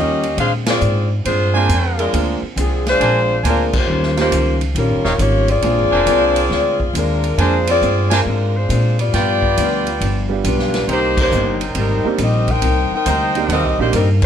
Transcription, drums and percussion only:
0.23 ride
0.38 ride
0.66 snare, ride
0.81 hi-hat pedal
1.25 ride
1.69 hi-hat pedal, ride
1.99 ride
2.14 ride
2.57 hi-hat pedal, ride
2.86 snare, ride
3.01 ride
3.45 hi-hat pedal, ride
3.73 kick, crash
4.03 snare
4.17 snare, ride
4.32 hi-hat pedal, ride
4.61 ride
4.75 ride
5.04 snare
5.19 hi-hat pedal, ride
5.48 ride
5.62 ride
6.07 hi-hat pedal, ride
6.36 ride
6.51 snare
6.80 kick
6.95 hi-hat pedal, ride
7.24 ride
7.38 ride
7.67 ride
7.82 hi-hat pedal
8.11 snare, ride
8.70 hi-hat pedal, ride
8.99 ride
9.14 snare, ride
9.42 kick
9.57 hi-hat pedal, ride
9.87 ride
10.01 ride
10.44 hi-hat pedal, ride
10.59 snare
10.74 snare, ride
10.89 ride
11.17 kick, crash
11.32 hi-hat pedal
11.61 ride
11.75 ride
12.18 hi-hat pedal, ride
12.48 kick, ride
12.62 ride
13.06 hi-hat pedal, ride
13.35 ride
13.49 ride
13.93 hi-hat pedal, ride
14.22 kick, crash

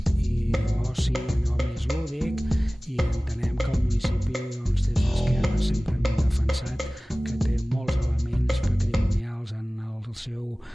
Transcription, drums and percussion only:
0.06 kick, shaker
0.23 shaker
0.54 finger snap, kick, cross-stick, shaker
0.68 shaker
0.84 shaker
0.98 kick
1.15 finger snap, cross-stick, shaker
1.29 kick, shaker
1.46 shaker
1.59 finger snap, cross-stick, shaker
1.76 shaker
1.90 finger snap, cross-stick, shaker
2.07 shaker
2.21 shaker
2.38 shaker
2.51 kick, shaker
2.68 shaker
2.82 shaker
2.99 finger snap, kick, cross-stick, shaker
3.13 shaker
3.29 shaker
3.43 kick, shaker
3.60 finger snap, cross-stick, shaker
3.74 kick, shaker
3.91 shaker
4.04 finger snap, kick, cross-stick, shaker
4.22 shaker
4.35 finger snap, cross-stick, shaker
4.52 shaker
4.66 shaker
4.83 shaker
4.96 kick, crash, shaker
5.13 shaker
5.27 mid tom
5.44 finger snap, kick, cross-stick, shaker
5.57 shaker
5.74 shaker
5.88 kick
6.05 finger snap, cross-stick, shaker
6.18 kick, shaker
6.35 shaker
6.49 finger snap, cross-stick, shaker
6.66 shaker
6.79 finger snap, cross-stick, shaker
6.97 shaker
7.10 shaker
7.27 shaker
7.41 kick, shaker
7.58 shaker
7.71 mid tom
7.88 finger snap, kick, cross-stick, shaker
8.02 shaker
8.19 shaker
8.50 finger snap, cross-stick, shaker
8.63 shaker
8.80 shaker
8.94 finger snap, kick, cross-stick, shaker
9.11 shaker

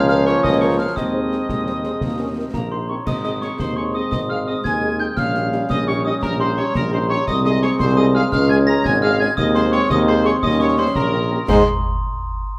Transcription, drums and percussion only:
0.09 snare
0.27 snare
0.44 concert bass drum, snare
0.97 concert bass drum, snare, crash
1.32 snare
1.49 concert bass drum, snare
1.67 snare
1.84 snare
2.01 concert bass drum, snare
2.54 concert bass drum, snare
3.07 concert bass drum, snare, crash
3.24 snare
3.42 snare
3.59 concert bass drum, snare
4.12 concert bass drum, snare
4.65 concert bass drum, snare
5.17 concert bass drum, snare, crash
5.35 snare
5.52 snare
5.70 concert bass drum, snare
6.23 concert bass drum, snare
6.75 concert bass drum, snare
7.28 concert bass drum, snare, crash
7.45 snare
7.63 snare
7.80 concert bass drum, snare
8.32 concert bass drum, snare
8.85 concert bass drum, snare
9.38 concert bass drum, snare, crash
9.55 snare
9.73 snare
9.90 concert bass drum, snare
10.43 concert bass drum, snare
10.95 concert bass drum, snare
11.48 concert bass drum, snare, crash

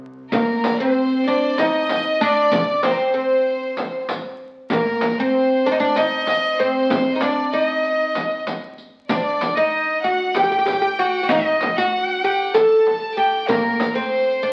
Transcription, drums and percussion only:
0.32 riq, frame drum
0.64 riq, frame drum
1.58 riq, frame drum
1.89 riq, frame drum
2.52 riq, frame drum
2.83 riq, frame drum
3.77 riq, frame drum
4.09 riq, frame drum
4.70 riq, frame drum
5.01 riq, frame drum
5.96 riq, frame drum
6.27 riq, frame drum
6.90 riq, frame drum
7.21 riq
7.53 riq
7.83 riq
8.15 riq, frame drum
8.47 riq, frame drum
8.78 riq
9.09 riq, frame drum
9.41 riq, frame drum
10.35 riq, frame drum
10.66 riq, frame drum
11.29 riq, frame drum
11.61 riq, frame drum
12.55 riq, frame drum
12.87 frame drum
13.49 riq, frame drum
13.80 riq, frame drum

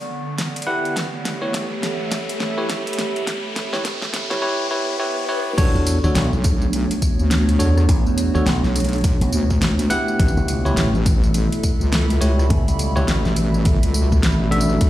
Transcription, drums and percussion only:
0.38 kick, snare, closed hi-hat
0.56 closed hi-hat
0.62 closed hi-hat
0.85 closed hi-hat
0.96 kick, snare, closed hi-hat
1.25 snare, closed hi-hat
1.54 kick, snare, closed hi-hat
1.83 snare, closed hi-hat
2.12 kick, snare, closed hi-hat
2.29 closed hi-hat
2.40 snare
2.69 kick, snare, closed hi-hat
2.87 closed hi-hat
2.93 closed hi-hat
2.99 snare, closed hi-hat
3.16 closed hi-hat
3.27 kick, snare, closed hi-hat
3.56 snare, closed hi-hat
3.74 snare
3.85 kick, snare, closed hi-hat
4.02 snare
4.14 snare, closed hi-hat
4.31 snare
5.58 kick, closed hi-hat, tambourine, crash
5.76 tambourine
5.87 closed hi-hat, tambourine
6.04 tambourine
6.15 snare, closed hi-hat, tambourine
6.33 tambourine
6.44 kick, closed hi-hat, tambourine
6.62 tambourine
6.73 closed hi-hat, tambourine
6.91 closed hi-hat, tambourine
7.02 kick, tambourine
7.19 tambourine
7.31 snare, closed hi-hat, tambourine
7.49 closed hi-hat, tambourine
7.60 closed hi-hat, tambourine
7.78 cross-stick, tambourine
7.89 kick, closed hi-hat, tambourine
8.07 tambourine
8.18 closed hi-hat, tambourine
8.35 tambourine
8.47 snare, closed hi-hat, tambourine
8.64 snare, tambourine
8.76 closed hi-hat, tambourine
8.80 closed hi-hat
8.84 closed hi-hat
8.89 closed hi-hat
8.93 closed hi-hat, tambourine
8.96 closed hi-hat
8.98 closed hi-hat
9.01 closed hi-hat
9.04 kick, closed hi-hat, tambourine
9.21 closed hi-hat, tambourine
9.32 tambourine
9.50 kick, tambourine
9.62 snare, closed hi-hat, tambourine
9.79 closed hi-hat, tambourine
9.90 closed hi-hat, tambourine
10.08 tambourine
10.19 kick, closed hi-hat
10.28 tambourine
10.37 tambourine
10.48 closed hi-hat, tambourine
10.66 tambourine
10.77 snare, closed hi-hat, tambourine
10.95 tambourine
11.06 kick, closed hi-hat, tambourine
11.24 tambourine
11.34 closed hi-hat, tambourine
11.52 closed hi-hat, tambourine
11.63 kick, tambourine
11.81 tambourine
11.93 snare, closed hi-hat, tambourine
12.10 closed hi-hat, tambourine
12.22 closed hi-hat, tambourine
12.39 cross-stick, tambourine
12.50 kick, closed hi-hat
12.68 closed hi-hat, tambourine
12.79 closed hi-hat, tambourine
12.97 tambourine
13.08 snare, closed hi-hat, tambourine
13.25 snare, tambourine
13.36 closed hi-hat, tambourine
13.54 tambourine
13.65 kick, closed hi-hat, tambourine
13.83 closed hi-hat, tambourine
13.94 tambourine
14.12 kick, tambourine
14.23 snare, closed hi-hat, tambourine
14.32 tambourine
14.52 closed hi-hat
14.61 tambourine
14.70 tambourine
14.81 kick, closed hi-hat, tambourine

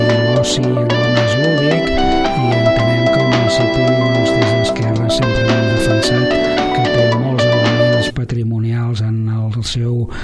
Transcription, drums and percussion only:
0.10 snare, closed hi-hat
0.36 kick, closed hi-hat
0.50 closed hi-hat
0.63 closed hi-hat
0.90 kick, closed hi-hat
1.04 closed hi-hat
1.17 snare, clap, closed hi-hat
1.44 closed hi-hat
1.58 closed hi-hat
1.71 kick, closed hi-hat
1.99 closed hi-hat
2.12 closed hi-hat
2.26 snare, closed hi-hat
2.52 closed hi-hat
2.66 closed hi-hat
2.80 kick, closed hi-hat
3.06 closed hi-hat
3.20 closed hi-hat
3.33 snare, clap, closed hi-hat
3.60 closed hi-hat
3.74 closed hi-hat
3.88 kick, closed hi-hat
4.15 closed hi-hat
4.28 closed hi-hat
4.42 snare, closed hi-hat
4.68 kick, closed hi-hat
4.82 closed hi-hat
4.96 closed hi-hat
5.23 kick, closed hi-hat
5.36 closed hi-hat
5.49 snare, clap, closed hi-hat
5.77 open hi-hat
5.90 closed hi-hat
6.04 kick, closed hi-hat
6.31 closed hi-hat
6.44 closed hi-hat
6.58 snare, closed hi-hat
6.85 closed hi-hat
6.98 closed hi-hat
7.12 kick, closed hi-hat
7.39 closed hi-hat
7.52 closed hi-hat
7.66 snare, clap, closed hi-hat
7.93 closed hi-hat
8.06 closed hi-hat

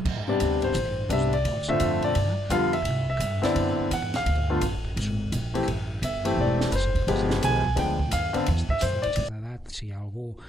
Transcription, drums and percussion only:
0.05 kick, crash
0.40 hi-hat pedal, ride
0.62 ride
0.75 ride
1.10 hi-hat pedal, ride
1.33 ride
1.45 ride
1.80 hi-hat pedal, ride
2.02 ride
2.15 ride
2.50 hi-hat pedal, ride
2.73 ride
2.85 ride
3.20 hi-hat pedal, ride
3.43 snare, ride
3.56 ride
3.91 hi-hat pedal, ride
4.14 snare, ride
4.26 ride
4.61 hi-hat pedal, ride
4.97 ride
5.32 hi-hat pedal, ride
5.55 ride
5.68 ride
6.03 hi-hat pedal, ride
6.25 ride
6.61 snare
6.72 hi-hat pedal, ride
6.95 kick, ride
7.08 ride
7.30 snare
7.43 hi-hat pedal, ride
7.65 kick
7.77 ride
7.99 kick
8.11 hi-hat pedal, ride
8.34 ride
8.46 ride
8.69 kick
8.81 hi-hat pedal, ride
9.03 ride
9.16 ride

